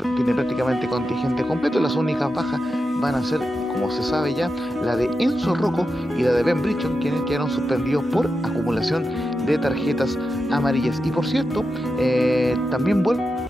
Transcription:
\new Staff \with { instrumentName = "Clean electric guitar" } { \time 4/4 \key b \major \tempo 4 = 89 b8 dis'8 fis'8 b8 dis'8 b8 dis'8 b8 | b8 dis'8 fis'8 b8 dis'8 b8 dis'8 b8 | e8 cis'8 gis'8 b8 cis'8 b8 cis'8 b8 | e8 cis'8 fis'8 ais8 cis'8 ais8 cis'8 ais8 |
dis8 b8 dis'8 b8 dis'8 b8 dis'8 fis'8 | }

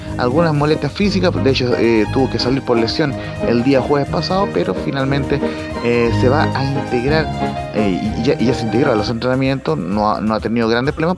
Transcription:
<<
  \new Staff \with { instrumentName = "Violin section" } { \time 3/4 \key aes \major \tempo 4 = 177 r4 ees''4 ees''4 | r4 ees''4 <ees'' bes''>4 | aes''4. g''8 f''4 | ees''4. g''8 f''4 |
ees''4. des''8 c''4 | bes'4 ees''4 c'''4 | bes''4. aes''8 g''4 | f''4. ees''8 f''4 |
g''2. | }
  \new Staff \with { instrumentName = "Violin section" } { \time 3/4 \key aes \major r4 ees'4 ees'4 | r4 ees'4 ees'4 | r4 <ees' aes'>4 <ees' aes'>4 | r4 <ees' aes'>4 <ees' aes'>4 |
r4 <ees' bes'>4 <ees' bes'>4 | r4 <ees' bes'>4 <ees' bes'>4 | r4 <ees' aes'>4 <ees' aes'>4 | r4 <f' aes'>4 <f' aes'>4 |
r4 <ees' bes'>4 <ees' bes'>4 | }
  \new Staff \with { instrumentName = "Harp" } { \time 3/4 \key aes \major << { <aes, c' ees' aes'>2.~ | <aes, c' ees' aes'>2.~ | <aes, c' ees' aes'>2.~ | <aes, c' ees' aes'>2. |
r2. | r2. | r2. | r2. |
r2. | } \\ { r2. | r2. | aes,8 ees8 c'8 ees'8 aes'8 c'8 | aes,8 ees8 c'8 ees'8 aes'8 c'8 |
ees8 bes8 ees'8 g'8 bes'8 ees'8 | ees8 bes8 ees'8 g'8 bes'8 ees'8 | aes,8 ees8 c'8 ees'8 aes'8 c'8 | des8 aes8 des'8 f'8 aes'8 des'8 |
ees8 bes8 ees'8 bes'8 ees'8 bes8 | } >> }
  \new Staff \with { instrumentName = "Viola section" } { \time 3/4 \key aes \major r4 c'4 c'4 | r4 c'4 c'4 | r4 <aes c'>4 <aes c'>4 | r4 <aes c'>4 <aes c'>4 |
r4 <g bes>4 <g bes>4 | r4 <g bes>4 <g bes>4 | r4 <aes c'>4 <aes c'>4 | r4 <aes des'>4 <aes des'>4 |
r4 <ees bes>4 <ees bes>4 | }
  \new Staff \with { instrumentName = "Cello section" } { \clef bass \time 3/4 \key aes \major aes,4 r2 | aes,4 r2 | aes,4 r2 | aes,4 r2 |
ees,4 r2 | ees,4 r2 | aes,4 r2 | des,4 r2 |
ees,4 bes,4. g,8 | }
  \new Staff \with { instrumentName = "Double bass section" } { \clef bass \time 3/4 \key aes \major aes,,4 r2 | aes,,4 r2 | aes,,4 r2 | aes,,4 r2 |
ees,4 r2 | ees,4 r2 | aes,,4 r2 | des,4 r2 |
ees,4 r2 | }
>>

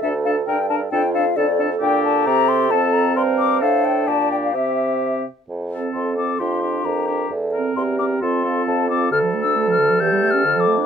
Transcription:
<<
  \new Staff \with { instrumentName = "Flute" } { \time 2/4 \key d \minor \tempo 4 = 133 e''8 f''8 g''8 a''8 | g''8 f''8 d''4 | \key f \major g''8 a''8 bes''8 c'''8 | a''8 bes''8 c'''8 d'''8 |
f''8 g''8 a''8 g''16 f''16 | e''4. r8 | r4 c'''8 d'''8 | c'''4 bes''4 |
r4 c'''8 d'''8 | c'''4 a''8 d'''8 | \key d \minor \tuplet 3/2 { f'''4 e'''8~ e'''8 f'''4 } | \tuplet 3/2 { g'''4 f'''8~ f'''8 d'''4 } | }
  \new Staff \with { instrumentName = "Oboe" } { \time 2/4 \key d \minor a'8 a'8 bes'8 bes'8 | a'8 a'8 a'8 a'8 | \key f \major g'4 g'4 | a'4 bes'4 |
a'4 g'4 | g'4. r8 | r8 a'4 a'8 | g'8 g'4 g'8 |
r8 bes'4 bes'8 | a'8 a'4 a'8 | \key d \minor a'2~ | a'2 | }
  \new Staff \with { instrumentName = "French horn" } { \time 2/4 \key d \minor d'8 d'8 d'8 d'8 | d'8 d'8 d'8 d'8 | \key f \major d'4 c'4 | c'2 |
d'2 | c'4. r8 | r4 a'4 | f'4 bes'4 |
a'4 g'4 | f'2 | \key d \minor a'4 a'4 | g'4 a'4 | }
  \new Staff \with { instrumentName = "Clarinet" } { \time 2/4 \key d \minor a'2 | f'4 a'4~ | \key f \major a'2~ | a'4 c''4~ |
c''4 d''4 | e''4. r8 | r8 c'4 c'8 | d'8 d'4 d'8 |
r8 c'4 c'8 | c'8 c'4 c'8 | \key d \minor d16 f16 a16 d'16 a16 f16 d16 f16 | e16 g16 a16 cis'16 d16 f16 a16 d'16 | }
  \new Staff \with { instrumentName = "Bassoon" } { \clef bass \time 2/4 \key d \minor d,4 g,4 | f,4 f,4 | \key f \major bes,4 c4 | f,4 g,4 |
a,4 bes,4 | c4. r8 | f,4 f,4 | f,4 f,4 |
e,4 e,4 | f,4 f,4 | \key d \minor d,2 | e,4 f,4 | }
>>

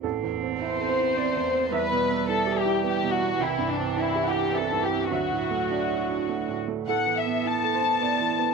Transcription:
<<
  \new Staff \with { instrumentName = "Violin section" } { \time 3/4 \key a \dorian \tempo 4 = 106 r4 c''2 | b'4 a'8 g'8 g'8 fis'8 | e'8 d'8 e'8 g'8 a'8 g'8 | fis'2~ fis'8 r8 |
fis''8 e''8 a''2 | }
  \new Staff \with { instrumentName = "Grand piano" } { \time 3/4 \key a \dorian a'4. c''8 d''4 | e''2~ e''8 r8 | g''4. fis''8 e''4 | e''4 d''4 r4 |
a'4. c''8 d''4 | }
  \new Staff \with { instrumentName = "Grand piano" } { \time 3/4 \key a \dorian \tuplet 3/2 { a,,8 e,8 c'8 e'8 a'8 e'8 c'8 e,8 c'8 } | \tuplet 3/2 { e,8 b,8 b8 e'8 g'8 e'8 b8 b,8 b8 } | \tuplet 3/2 { c,8 g,8 c'8 e'8 g'8 e'8 c'8 g,8 c'8 } | \tuplet 3/2 { d,8 a,8 a8 d'8 fis'8 d'8 a8 a,8 a8 } |
\tuplet 3/2 { a,8 e8 b8 e'8 a'8 e'8 b8 e8 b8 } | }
  \new Staff \with { instrumentName = "Cello" } { \clef bass \time 3/4 \key a \dorian c'2. | g2. | e2. | fis2~ fis8 r8 |
b2. | }
>>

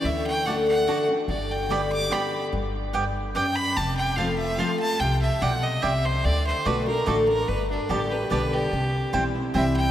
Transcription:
<<
  \new Staff \with { instrumentName = "Fiddle" } { \time 3/4 \key g \major \tempo 4 = 145 e''8 g''8 fis''8 fis''4 r8 | d''8 g''8 b''8 d'''8 b''8. r16 | r2 g''8 b''8 | a''8 g''8 f''8 e''8 f''8 a''8 |
g''8 e''8 fis''8 ees''8 e''8 c''8 | d''8 c''8 b'8 bes'8 a'8 bes'8 | b'8 d'8 g'8 b'8 b'8 g'8~ | g'4 r4 e''8 g''8 | }
  \new Staff \with { instrumentName = "Mandolin" } { \time 3/4 \key g \major r4 <a fis' d'' a''>8 r8 <a fis' d'' a''>8 r8 | r4 <b g' d'' g''>8 r8 <b g' d'' g''>8 r8 | r4 <b g' d'' g''>8 r8 <b g' d'' g''>8 r8 | r4 <c' f' c'' a''>8 r8 <c' f' c'' a''>8 r8 |
r4 <c' e' d'' g''>8 r8 <c' e' d'' g''>8 r8 | r4 <a fis' d'' a''>8 r8 <a fis' d'' a''>8 r8 | r4 <b g' d'' a''>8 r8 <b g' d'' a''>8 r8 | r4 <c' e' c'' g''>8 r8 <c' e' c'' g''>8 r8 | }
  \new Staff \with { instrumentName = "Steel-string acoustic guitar" } { \time 3/4 \key g \major << { r4 <d a d' fis'>4 <d a d' fis'>8 <d' fis'>8 | r4 <d g b g'>4 <d g b g'>4 | r2. | r4 <f a c' f'>4 <f a c' f'>4 |
r2. | r4 <d a d' fis'>8 <d' fis'>8 <d a d' fis'>8 <d' fis'>8 | r4 <d g b g'>8 <b g'>8 <d g b g'>4 | r4 <e g c' e'>8 <c' e'>8 <e g c' e'>4 | } \\ { d2 r4 | g,2 r4 | g,4 g,4 fis,4 | f,2 r4 |
c4 b,4 c4 | d2 r4 | g,2 r4 | c2 r4 | } >> }
  \new Staff \with { instrumentName = "Upright bass" } { \clef bass \time 3/4 \key g \major d,2. | g,,2. | g,,2. | f,,2. |
c,4 b,,4 c,4 | d,4 b,,4 a,,4 | g,,4 a,,4 b,,4 | c,4 b,,4 c,4 | }
>>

